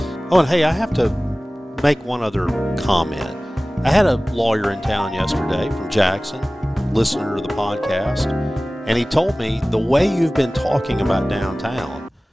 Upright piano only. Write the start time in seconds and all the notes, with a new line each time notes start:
Already playing: C3 G3 A#3 D#4 F4 D5 C6
2.45 C3 G3 A#3
2.50 D4 F4 A#4
2.56 D#4
4.64 F5
4.84 G5
4.99 A#5
5.19 C6
5.30 D#3 C#4
5.34 F4 F#4
5.38 G#4
7.11 D#3 C#4 F4 F#4
7.15 G#4
7.48 G#4
7.70 C5
7.83 C#5
8.05 D#5
8.16 D3 C4
8.20 E4 F4
8.24 G4
9.96 D3 C4 E4 F4
10.01 G4
10.35 E5
10.54 C5
10.71 A4
10.91 G4
11.02 C3 G3 A#3
11.06 D#4 F4 D5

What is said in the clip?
Oh, and hey, I have to make one other comment. I had a lawyer in town yesterday from Jackson, listener to the podcast, and he told me the way you've been talking about downtown–